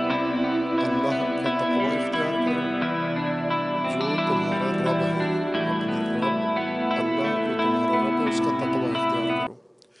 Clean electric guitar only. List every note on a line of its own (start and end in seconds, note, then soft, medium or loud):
0.00 1.79 G3 soft
0.00 0.44 B3 soft
0.10 2.82 C3 medium
0.10 0.77 E4 medium
0.44 1.11 B3 medium
0.78 1.45 E4 medium
1.12 2.47 B3 soft
1.46 2.13 E4 medium
1.80 4.51 G3 medium
2.13 2.82 E4 medium
2.47 3.16 B3 medium
2.81 5.54 E2 medium
2.81 3.50 E4 medium
3.16 3.84 D4 medium
3.50 4.18 E4 medium
3.84 4.01 C4 medium
4.01 5.19 D4 soft
4.18 4.86 E4 medium
4.52 5.61 G3 medium
4.86 5.54 E4 medium
5.20 5.61 D4 medium
5.54 8.26 A2 medium
5.54 6.22 E4 medium
5.88 6.56 B3 soft
6.22 6.90 E4 medium
6.56 7.93 B3 medium
6.91 7.59 E4 medium
7.24 8.34 A3 soft
7.59 8.27 E4 medium
7.93 8.61 B3 medium
8.26 9.47 C3 medium
8.26 8.94 E4 medium
8.61 9.29 B3 soft
8.95 9.47 E4 medium
9.30 9.47 B3 soft